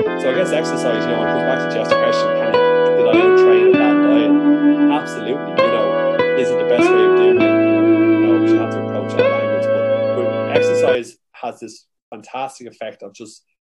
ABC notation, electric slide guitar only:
X:1
M:12/8
L:1/16
Q:3/8=66
K:Emix
V:1 name="Electric slide guitar"
z12 c4 B4 F4 | D8 z4 c4 B4 F4 | E8 z4 c8- c B2 B |]